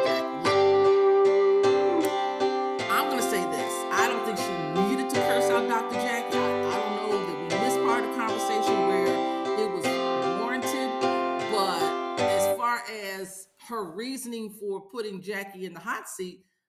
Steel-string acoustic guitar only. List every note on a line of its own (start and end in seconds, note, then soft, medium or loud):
0.06 0.45 C4 soft
0.06 0.46 E4 soft
0.06 0.46 G4 medium
0.45 0.85 G2 medium
0.45 0.85 D3 medium
0.45 0.85 G3 medium
0.45 0.84 C4 loud
0.45 0.84 D4 medium
0.45 0.83 G4 medium
0.84 1.24 G3 soft
0.84 1.24 C4 soft
0.84 1.25 D4 medium
0.84 1.24 G4 medium
1.25 1.63 G3 medium
1.25 1.63 C4 medium
1.25 1.62 D4 medium
1.25 1.62 G4 medium
1.63 2.04 G2 medium
1.63 2.03 D3 medium
1.63 1.99 G3 medium
1.63 2.01 C4 medium
1.63 2.02 D4 medium
1.63 2.02 G4 medium
2.01 2.40 G3 medium
2.01 2.40 C4 medium
2.01 2.39 D4 medium
2.01 2.39 G4 medium
2.40 2.79 G3 soft
2.40 2.79 C4 medium
2.40 2.79 D4 medium
2.40 2.79 G4 medium
2.79 3.19 F3 medium
2.79 3.19 A3 medium
2.79 3.20 C4 medium
2.79 3.19 F4 medium
2.79 3.18 G4 medium
3.19 3.57 C4 soft
3.19 3.58 F4 medium
3.19 3.59 G4 medium
3.58 3.97 A3 medium
3.58 3.97 C4 medium
3.58 3.97 F4 medium
3.58 3.96 G4 medium
3.97 4.38 F3 medium
3.97 4.36 A3 medium
3.97 4.37 C4 medium
3.97 4.37 F4 medium
3.97 4.37 G4 medium
4.37 4.77 A3 medium
4.37 4.76 C4 medium
4.37 4.75 F4 medium
4.37 4.74 G4 medium
4.75 5.14 C4 soft
4.75 5.16 F4 medium
4.75 5.15 G4 medium
5.14 5.54 G2 medium
5.14 5.54 D3 medium
5.14 5.54 G3 medium
5.14 5.53 B3 medium
5.14 5.52 D4 loud
5.14 5.51 G4 medium
5.52 5.91 G3 soft
5.52 5.92 B3 soft
5.52 5.92 D4 soft
5.52 5.93 G4 medium
5.92 6.32 G3 medium
5.92 6.32 B3 medium
5.92 6.31 D4 medium
5.92 6.31 G4 medium
6.32 6.72 G2 medium
6.32 6.72 D3 medium
6.32 6.70 G3 medium
6.32 6.71 B3 medium
6.32 6.72 D4 medium
6.32 6.71 G4 medium
6.71 7.11 G3 medium
6.71 7.11 B3 medium
6.71 7.10 D4 medium
6.71 7.09 G4 medium
7.10 7.49 G3 medium
7.10 7.51 B3 medium
7.10 7.50 D4 medium
7.10 7.50 G4 medium
7.50 7.89 C3 medium
7.50 7.89 G3 medium
7.50 7.89 C4 medium
7.50 7.88 E4 loud
7.50 7.87 G4 medium
7.88 8.27 C4 soft
7.88 8.27 E4 medium
7.88 8.28 G4 medium
8.27 8.67 G3 medium
8.27 8.66 C4 medium
8.27 8.66 E4 medium
8.27 8.65 G4 medium
8.66 9.06 C3 medium
8.66 9.05 G3 medium
8.66 9.05 C4 medium
8.66 9.06 E4 medium
8.66 9.06 G4 medium
9.06 9.45 G3 medium
9.06 9.45 C4 medium
9.06 9.45 E4 medium
9.06 9.44 G4 medium
9.45 9.83 C4 soft
9.45 9.85 E4 medium
9.45 9.84 G4 medium
9.84 10.23 F3 medium
9.84 10.23 A3 medium
9.84 10.23 C4 medium
9.84 10.22 F4 loud
9.84 10.21 G4 medium
10.22 10.62 C4 soft
10.22 10.62 F4 medium
10.22 10.62 G4 medium
10.62 11.01 A3 medium
10.62 11.01 C4 medium
10.62 11.01 F4 medium
10.62 11.00 G4 medium
11.01 11.41 F3 medium
11.01 11.38 A3 medium
11.01 11.39 C4 medium
11.01 11.40 F4 medium
11.01 11.40 G4 medium
11.39 11.79 A3 medium
11.39 11.80 C4 medium
11.39 11.80 F4 medium
11.39 11.79 G4 medium
11.80 12.19 C4 medium
11.80 12.19 F4 soft
11.80 12.19 G4 medium
12.17 12.49 G2 medium
12.17 12.50 D3 medium
12.17 12.50 G3 medium
12.17 12.50 B3 medium
12.17 12.50 D4 medium
12.17 12.50 G4 medium